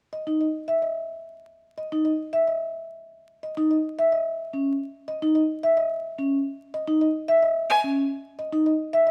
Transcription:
0.13 D#5
0.27 D#4
0.41 D#5
0.68 E5
0.82 D#5
1.78 D#5
1.92 D#4
2.05 D#5
2.33 E5
2.47 D#5
3.43 D#5
3.57 D#4
3.71 D#5
3.99 E5
4.12 D#5
4.53 C#4
5.08 D#5
5.22 D#4
5.35 D#5
5.63 E5
5.77 D#5
6.19 C#4
6.74 D#5
6.87 D#4
7.01 D#5
7.28 E5
7.43 D#5
7.70 G#5
7.84 C#4
8.39 D#5
8.53 D#4
8.66 D#5
8.93 E5
9.07 D#5

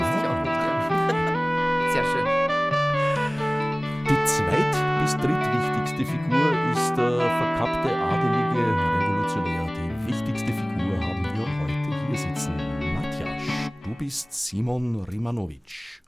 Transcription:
Already playing: E3 B3 D4
0.00 E4 G4
0.23 D4
0.45 E4 G4
0.68 D4
0.90 E3 G4
1.12 D4 A4
1.35 B3 B4
1.58 D4
1.80 G4
2.03 D4
2.25 G4 C#5
2.48 D4 D5
2.71 D3 D5
2.94 D4 C#5
3.16 A3 B4
3.38 D4 A4
3.60 E4
3.72 F#4
3.83 D4
4.05 F#4 A4
4.29 D4
4.51 D3 A4
4.74 D4 F#4
4.96 A3
5.19 D4 F#4
5.41 E4
5.53 F#4
5.64 D4
5.86 F#4
6.09 E3
6.31 E3 B4
6.53 D4 A4
6.75 B3 G4
6.97 D4 F#4
7.19 E4 G4
7.43 D4
7.64 E4 G4
7.87 D4 G4
8.11 E3
8.33 D4
8.55 B3 B4
8.78 D4
9.01 G4
9.23 D4
9.46 G4
9.68 D4
9.90 A2
10.12 C#4
10.35 G4
10.57 G3
10.79 C#4
11.02 G4
11.24 B3
11.35 C#4
11.47 D3
11.69 D3
11.92 C#4
12.14 F#4
12.36 A3
12.59 C#4
12.81 F#4
13.04 C#4
13.26 F#4
13.48 D3 A3 C#4 F#4

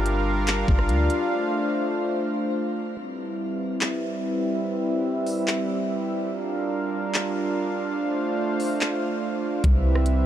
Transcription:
Already playing: G1 G3 D4 F4 A#4 F5
0.06 closed hi-hat
0.47 clap, closed hi-hat
0.68 G1, kick
0.79 cross-stick
0.89 D2, closed hi-hat
1.10 closed hi-hat
1.31 A3 C5
2.97 G3 C4 E4 B4 E5
3.81 clap
5.27 open hi-hat
5.48 clap
6.31 D4 F4 A#4 F5
7.14 clap
7.98 A3 C5
8.60 open hi-hat
8.81 clap
9.64 C2 G3 C4 E4 B4 E5, kick, closed hi-hat
9.95 cross-stick
10.06 closed hi-hat

